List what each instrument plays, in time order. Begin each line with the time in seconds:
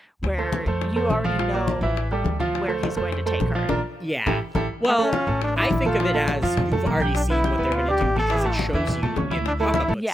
0.23 upright bass D2, high bongo, high conga
0.38 grand piano A3 A4 C5, high bongo, high conga
0.52 high bongo, high conga
0.66 upright bass F2, grand piano A3 A4 C5, high bongo, high conga
0.81 high bongo, high conga
0.96 grand piano A3 A4 C5, high conga
1.09 upright bass A#1, high bongo, low bongo, high conga
1.24 grand piano F3 F4 F5, high bongo, high conga
1.39 grand piano F3 F4 F5, high bongo, high conga
1.53 grand piano A#3 A#4 D5, high bongo, high conga
1.68 high bongo, high conga
1.81 upright bass A1, grand piano E3 E4 E5, high bongo
1.96 high bongo, high conga
2.11 grand piano G3 G4 A4, high conga
2.24 upright bass D2, high bongo, low bongo, high conga
2.40 grand piano F3 F4 F5, high bongo, high conga
2.55 high bongo, high conga
2.68 grand piano A3 A4 C5, high bongo, high conga
2.83 high bongo, high conga
2.97 upright bass F2, grand piano A3 A4 C5, high bongo, high conga
3.12 high bongo, high conga
3.26 grand piano A3 A4 C5, high conga
3.40 upright bass A#1, high bongo, low bongo, high conga
3.54 grand piano F3 F4 F5, high bongo
3.69 upright bass A#1, grand piano D4 F4 A#4, low bongo, high conga
4.26 upright bass A1, grand piano E4 G4 A4, low bongo, high conga
4.55 upright bass A1, grand piano E4 G4 A4, low bongo, high conga
4.84 high bongo, high conga
4.88 trombone A3
4.98 grand piano A3 A4 A5, trombone C#4, high bongo, high conga
5.13 grand piano F4 F5 F6, high bongo, high conga
5.27 upright bass A1, grand piano A3 A4 A5, high bongo, high conga
5.42 trombone D4, high bongo, high conga
5.56 grand piano D4 D5 D6, trombone E4, high conga
5.71 upright bass A#1, high bongo, low bongo, high conga
5.85 grand piano A3 A4 A5, trombone F4, high bongo, high conga
5.99 grand piano F3 F4 F5, high bongo, high conga
6.14 grand piano A3 A4 A5, high bongo, high conga
6.28 high bongo, high conga
6.42 upright bass F2, grand piano F3 F4 F5, high bongo
6.57 high bongo, high conga, low conga
6.72 grand piano A3 A4 A5, high conga, low conga
6.85 upright bass B1, grand piano A#3 A#4 A#5, high bongo, low bongo, high conga
7.00 grand piano G4 G5 G6, high bongo, high conga
7.15 trombone D4, high bongo, high conga
7.30 grand piano B3 B4 B5, trombone E4, high bongo, high conga
7.44 grand piano G4 G5 G6, high bongo, high conga
7.58 upright bass D2, grand piano B3 B4 B5, high bongo, high conga
7.72 trombone F4, high bongo, high conga
7.88 grand piano D4 D5 D6, trombone G4, high conga
8.01 upright bass A1, high bongo, low bongo, high conga
8.16 grand piano A3 A4 A5, trombone A4, high bongo, high conga
8.30 grand piano E3 E4 E5, high bongo, high conga
8.44 grand piano A3 A4 A5, high bongo, high conga
8.59 high bongo, high conga
8.73 upright bass E2, grand piano E3 E4 E5, high bongo
8.87 high bongo, high conga, low conga
9.03 grand piano A3 A4 A5, high conga, low conga
9.16 upright bass D2, grand piano C#4 C#5 C#6, high bongo, low bongo, high conga
9.31 grand piano E4 E5 E6, high bongo, high conga
9.46 trombone D4, high bongo, high conga
9.60 grand piano A3 A4 A5, trombone E4, high bongo, high conga
9.74 grand piano E4 E5 E6, high bongo, high conga
9.88 upright bass A1, grand piano A3 A4 A5, high bongo, high conga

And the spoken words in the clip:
where you already know where he's going to take her. Yeah. Well, I think of it as you've already seen what they're going to do because it shows you in the pop up book Yeah.